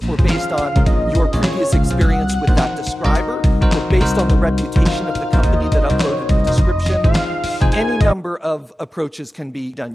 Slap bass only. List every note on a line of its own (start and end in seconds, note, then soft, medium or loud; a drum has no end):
0.19 0.27 G#1 medium
0.58 muted slap bass stroke soft
0.76 0.84 C#2 medium
0.87 1.09 A#1 medium
1.34 1.42 A#1 medium
1.73 1.87 C#2 medium
1.91 1.99 B1 medium
2.01 2.38 C2 loud
2.48 2.56 A#1 medium
2.87 muted slap bass stroke soft
3.05 3.13 C2 medium
3.44 3.66 C2 loud
3.91 3.99 C3 loud
4.01 4.60 C2 loud
4.76 4.84 C2 medium
5.15 muted slap bass stroke soft
5.33 5.42 A#1 medium
5.44 5.66 D#2 medium
5.90 5.99 C2 medium
6.29 6.44 C2 medium
6.47 6.56 E1 medium
6.58 6.94 F1 loud
7.04 7.13 G#1 loud
7.44 muted slap bass stroke soft
7.61 7.70 F1 medium
8.01 8.14 G#1 medium